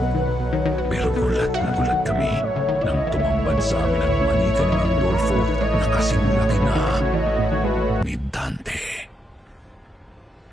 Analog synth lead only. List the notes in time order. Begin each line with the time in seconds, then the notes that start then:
0.02 B4
0.52 C#5
0.78 B4
1.03 A4
1.29 A4
1.55 F#5
2.05 E5
2.43 C#5
2.82 D#5
3.07 E5
3.45 C#5
3.83 B4
4.09 C#5
4.59 D#5
4.85 C#5
5.10 B4
5.61 D#5
5.86 D#5
6.11 C#5
6.50 B4
6.88 C#5
7.13 D#5
7.51 C#5
7.64 B4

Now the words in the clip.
Pero gulat na gulat kami nang tumambad sa amin ang manika ni Mang Dolfo na kasing laki na ni Dante.